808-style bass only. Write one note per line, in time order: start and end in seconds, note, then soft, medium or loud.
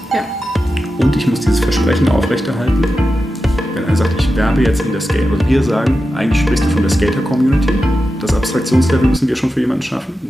0.55 0.80 D2 loud
1.02 1.13 B1 medium
1.46 1.78 A1 medium
1.77 2.26 E2 loud
2.68 2.92 G1 medium
2.98 3.23 A1 loud
3.44 3.56 E1 medium
3.89 4.14 E2 medium
4.19 4.68 G1 loud
5.10 5.35 C2 loud
5.40 5.65 D2 loud
5.86 5.98 B1 medium
6.31 6.63 A1 medium
6.61 7.11 E2 loud
7.52 7.77 G1 medium
7.83 8.07 A1 loud
8.29 8.40 E1 medium
8.73 8.98 E2 medium
9.04 9.16 G1 loud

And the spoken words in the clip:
Ja. Und ich muss dieses Versprechen aufrechterhalten. Wenn einer sagt, ich werbe jetzt in der Skate, also wir sagen, eigentlich sprichst du von der Skater-Community, das Abstraktionslevel müssen wir schon für jemanden schaffen.